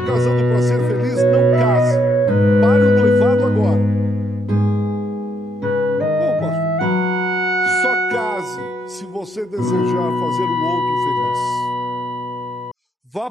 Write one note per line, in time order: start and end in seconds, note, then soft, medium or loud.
0.00 2.27 F#3 medium
0.05 0.98 B2 medium
0.05 2.23 B2 medium
0.05 1.53 B4 medium
0.80 2.28 D#4 soft
1.16 2.10 B2 medium
1.16 2.22 F#4 medium
1.16 1.54 C#5 medium
1.53 4.48 B4 medium
1.53 1.76 E5 medium
1.74 1.93 D#5 medium
1.91 2.31 C#5 medium
2.27 3.20 G#2 medium
2.27 4.47 G#2 medium
2.27 3.38 D#4 medium
2.27 4.12 B4 medium
3.01 5.65 B3 soft
3.38 4.31 G#2 medium
3.38 3.74 D#4 soft
4.48 6.80 G#2 medium
4.48 6.80 G#4 medium
5.62 6.00 C#3 medium
5.62 6.02 B4 medium
6.00 6.38 D#3 soft
6.00 6.39 D#5 medium
6.39 6.79 E3 soft
6.39 6.81 E5 medium
6.79 9.61 F#3 medium
6.79 8.10 B4 medium
6.79 9.06 F#5 loud
7.66 9.52 F#4 soft
8.11 8.57 B4 medium
8.58 9.52 B4 soft
9.57 12.71 B2 medium
9.57 12.71 B5 medium
9.63 12.71 F#3 soft
9.67 11.16 D#4 soft
9.73 11.23 F#4 soft
9.78 11.17 B4 soft
11.17 12.71 B4 soft
11.23 12.71 D#5 soft